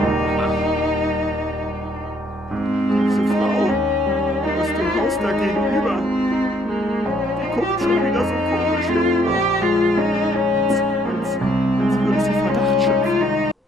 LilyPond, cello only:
\new Staff \with { instrumentName = "Cello" } { \time 6/8 \key aes \major \tempo 4. = 54 ees'2~ ees'8 r8 | c'4 ees'8 des'4 ees'8 | f'16 des'16 ees'8 des'8 c'4 bes8 | des'8 ees'16 g'16 f'16 des'16 ees'4 f'8 |
g'8 f'8 ees'8 des'4 bes16 des'16 | c'4 ees'8 des'8. f'16 ees'8 | }